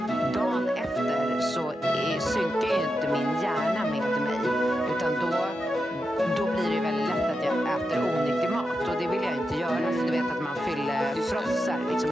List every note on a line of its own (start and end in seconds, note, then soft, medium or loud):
0.08 0.51 B2 medium
0.08 0.50 F#3 medium
0.08 0.51 B3 medium
0.08 0.52 D#4 medium
0.08 0.52 F#4 medium
0.08 0.37 E5 loud
0.36 0.44 D#5 medium
0.43 0.52 C#5 medium
0.51 0.95 F#3 medium
0.51 0.95 B3 medium
0.51 0.96 D#4 medium
0.51 0.96 F#4 medium
0.51 0.64 B4 medium
0.65 0.78 C#5 medium
0.80 0.94 D#5 medium
0.95 1.39 E2 medium
0.95 1.39 B2 medium
0.95 1.38 E3 medium
0.95 1.38 G#3 medium
0.95 1.38 B3 medium
0.95 1.40 G#4 medium
0.95 1.63 E5 loud
1.38 1.82 E3 medium
1.38 1.82 G#3 medium
1.38 1.83 B3 medium
1.38 1.83 G#4 medium
1.82 2.26 F#2 medium
1.82 2.26 C#3 medium
1.82 2.25 E3 medium
1.82 2.26 A3 medium
1.82 2.27 C#4 medium
1.82 2.27 F#4 medium
1.82 2.11 E5 loud
1.82 2.12 E5 medium
2.09 2.17 D#5 medium
2.09 2.18 D#5 medium
2.18 2.26 C#5 medium
2.18 2.28 C#5 medium
2.26 2.68 E3 medium
2.26 2.69 A3 medium
2.26 2.70 C#4 medium
2.26 2.70 F#4 medium
2.26 2.46 B4 loud
2.26 2.55 B4 medium
2.47 2.54 B4 medium
2.54 2.70 A4 medium
2.68 3.13 G#2 medium
2.68 3.13 C#3 medium
2.68 3.11 E3 medium
2.68 3.12 G#3 medium
2.68 3.13 B3 medium
2.68 3.14 E4 medium
2.68 2.95 C#5 loud
2.68 2.98 C#5 medium
2.97 3.03 B4 medium
3.04 3.11 B4 medium
3.04 3.13 B4 medium
3.11 3.55 E3 medium
3.11 3.57 G#3 medium
3.11 3.57 B3 medium
3.11 3.53 G#4 medium
3.11 3.58 G#4 loud
3.15 3.58 E4 medium
3.55 4.00 A2 medium
3.55 3.99 E3 medium
3.55 3.99 A3 medium
3.55 4.00 C#4 medium
3.55 4.01 A4 medium
3.55 3.86 E5 medium
3.55 3.82 E5 loud
3.84 3.92 D#5 medium
3.91 3.99 C#5 medium
3.91 4.00 C#5 medium
3.99 4.43 E3 medium
3.99 4.44 A3 medium
3.99 4.44 C#4 medium
3.99 4.44 A4 medium
3.99 4.28 B4 medium
3.99 4.29 B4 loud
4.27 4.44 A4 medium
4.27 4.43 A4 medium
4.42 4.87 B2 medium
4.42 4.86 F#3 medium
4.42 4.87 B3 medium
4.42 4.87 D#4 medium
4.42 4.88 F#4 medium
4.42 4.71 B4 medium
4.42 4.73 B4 loud
4.70 4.88 C#5 medium
4.70 4.80 C#5 medium
4.79 4.88 D#5 medium
4.86 5.13 F#3 medium
4.86 5.15 B3 medium
4.86 5.15 D#4 medium
4.86 5.16 F#4 medium
4.86 5.30 B4 medium
4.86 5.28 B4 medium
5.15 5.31 F#3 medium
5.15 5.31 B3 medium
5.15 5.32 D#4 medium
5.15 5.32 F#4 medium
5.31 5.75 C#3 medium
5.31 5.73 E3 medium
5.31 5.74 G#3 medium
5.31 5.75 C#4 medium
5.31 5.76 E4 medium
5.31 5.68 E5 medium
5.31 5.44 E5 loud
5.60 5.68 D#5 medium
5.67 5.76 C#5 medium
5.67 5.74 C#5 medium
5.74 6.18 E3 medium
5.74 6.19 G#3 medium
5.74 6.18 C#4 medium
5.74 6.19 E4 medium
5.74 6.03 B4 medium
5.74 5.88 B4 medium
6.02 6.18 A4 medium
6.02 6.17 A4 medium
6.18 6.62 C#3 medium
6.18 6.60 F#3 medium
6.18 6.61 A3 medium
6.18 6.62 C#4 medium
6.18 6.63 G#4 medium
6.18 6.48 C#5 loud
6.18 6.45 C#5 medium
6.47 6.53 B4 medium
6.53 6.63 B4 medium
6.62 7.05 F#3 medium
6.62 7.06 A3 medium
6.62 7.06 C#4 medium
6.62 6.91 G#4 medium
6.62 7.08 G#4 medium
6.62 7.07 G#4 medium
6.89 7.08 D#5 medium
7.05 7.49 B2 medium
7.05 7.48 F#3 medium
7.05 7.49 B3 medium
7.05 7.50 D#4 medium
7.05 7.50 F#4 medium
7.05 7.32 E5 medium
7.05 7.32 E5 loud
7.33 7.40 D#5 medium
7.33 7.41 D#5 medium
7.41 7.51 C#5 medium
7.41 7.49 C#5 medium
7.49 7.93 F#3 medium
7.49 7.94 B3 medium
7.49 7.94 D#4 medium
7.49 7.94 F#4 medium
7.49 7.64 B4 medium
7.49 7.63 B4 medium
7.62 7.77 C#5 medium
7.62 7.76 C#5 medium
7.76 7.92 D#5 medium
7.76 7.94 D#5 medium
7.92 8.37 E2 medium
7.92 8.37 B2 medium
7.92 8.35 E3 medium
7.92 8.36 G#3 medium
7.92 8.38 B3 medium
7.92 8.38 G#4 medium
7.92 8.60 E5 loud
7.92 8.17 E5 medium
8.16 8.22 F#5 soft
8.20 8.34 E5 medium
8.33 8.80 E3 medium
8.33 8.38 D#5 soft
8.37 8.80 G#3 medium
8.37 8.81 B3 medium
8.37 8.81 G#4 medium
8.37 8.64 E5 medium
8.64 8.81 B4 medium
8.79 9.24 E2 medium
8.79 9.24 B2 medium
8.79 9.23 E3 medium
8.79 9.24 G#3 medium
8.79 9.24 B3 medium
8.79 9.09 G#4 loud
8.79 9.10 G#4 medium
8.79 9.25 G#4 medium
9.07 9.24 A4 medium
9.07 9.26 A4 medium
9.24 9.68 E3 medium
9.24 9.69 G#3 medium
9.24 9.68 B3 medium
9.24 9.69 G#4 medium
9.24 9.39 B4 medium
9.38 9.53 A4 medium
9.51 9.70 B4 medium
9.51 9.69 B4 medium
9.68 10.12 B2 medium
9.68 10.11 F#3 medium
9.68 10.11 B3 medium
9.68 10.12 D#4 medium
9.68 10.13 F#4 medium
9.68 9.81 D#5 loud
9.68 9.85 D#5 medium
9.83 9.96 C#5 medium
9.83 9.98 C#5 medium
9.96 10.10 B4 medium
9.96 10.12 B4 medium
10.12 10.55 F#3 medium
10.12 10.56 B3 medium
10.12 10.56 D#4 medium
10.12 10.56 F#4 medium
10.12 10.38 B4 loud
10.12 10.38 B4 medium
10.40 10.58 B4 medium
10.40 10.56 B4 medium
10.55 10.99 A2 medium
10.55 10.99 E3 medium
10.55 10.99 A3 medium
10.55 11.00 C#4 medium
10.55 10.83 G#4 medium
10.55 10.82 G#4 loud
10.55 11.00 A4 medium
10.83 11.01 A4 medium
11.00 11.44 E3 soft
11.00 11.44 A3 medium
11.00 11.44 C#4 medium
11.00 11.45 A4 medium
11.00 11.17 B4 medium
11.00 11.13 B4 medium
11.14 11.27 A4 medium
11.14 11.30 A4 medium
11.28 11.44 B4 medium
11.28 11.45 B4 medium
11.44 11.88 B2 medium
11.44 11.86 F#3 medium
11.44 11.87 B3 medium
11.44 11.88 D#4 medium
11.44 11.89 F#4 medium
11.44 11.74 C#5 medium
11.44 11.70 C#5 loud
11.72 11.79 B4 medium
11.72 11.90 B4 medium
11.80 11.88 G#4 medium
11.87 12.11 F#3 medium
11.87 12.11 B3 medium
11.87 12.11 D#4 medium
11.87 12.11 F#4 medium
11.87 12.11 A4 medium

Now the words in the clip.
Dagen efter så eh, synkar ju inte min hjärna med mig. Utan då, då blir det ju väldigt lätt att jag äter onyttig mat. Och det vill jag inte göra. Alltså, du vet att man fyller Mm. Frossar. Liksom.